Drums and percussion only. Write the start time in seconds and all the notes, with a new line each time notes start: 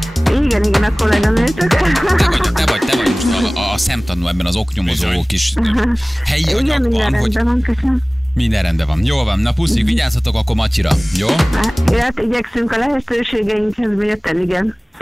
0.03 open hi-hat
0.16 closed hi-hat
0.27 kick, clap, closed hi-hat
0.51 open hi-hat
0.64 closed hi-hat
0.75 kick, clap, closed hi-hat
0.99 open hi-hat
1.13 snare, closed hi-hat
1.23 kick, closed hi-hat
1.37 snare, closed hi-hat, low conga
1.47 open hi-hat
1.61 closed hi-hat, low conga
1.72 kick, clap, closed hi-hat
1.85 closed hi-hat, low conga
1.96 clap, open hi-hat
2.09 closed hi-hat
2.20 kick, closed hi-hat
2.34 snare, closed hi-hat
2.44 open hi-hat
2.58 closed hi-hat
2.68 clap, closed hi-hat
2.82 snare, closed hi-hat
2.93 snare, open hi-hat
3.06 snare, closed hi-hat
3.17 crash
10.91 kick, closed hi-hat, crash, low conga
11.15 open hi-hat
11.29 snare, closed hi-hat
11.39 kick, clap, closed hi-hat
11.53 snare, closed hi-hat
11.64 open hi-hat
11.77 closed hi-hat
11.88 kick, closed hi-hat, low conga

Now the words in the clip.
Igen, igen, a kolléganőtök. Te vagy, te vagy, te vagy most a, a, a szemtanú ebben az oknyomozó kis helyi Igen, minden anyagban, hogy rendben van, köszönöm. Minden rendben van. Jól van, na puszik, vigyázzatok akkor Matyira, jó? Hát, hát igyekszünk a lehetőségeinkhez mérten, igen.